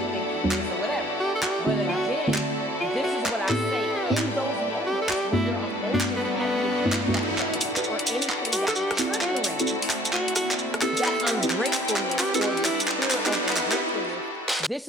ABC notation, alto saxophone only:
X:1
M:4/4
L:1/16
Q:"Swing 16ths" 1/4=131
K:Em
V:1 name="Alto saxophone"
z8 z2 G A G z3 | F z6 z F z F z3 A2- | A4 z6 G A G z E z | z3 D z B, B, B,6 z3 |
z8 z2 G A G z3 | F z6 z F z F z3 A2- | A4 z6 G A G z E z | z3 D z B, B, B, z8 |]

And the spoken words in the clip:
ain't thankful for this or whatever. But right. again, this is what I say in those moments when your emotions have you to feel that way or anything that's triggering that ungratefulness or the spirit of ungratefulness, this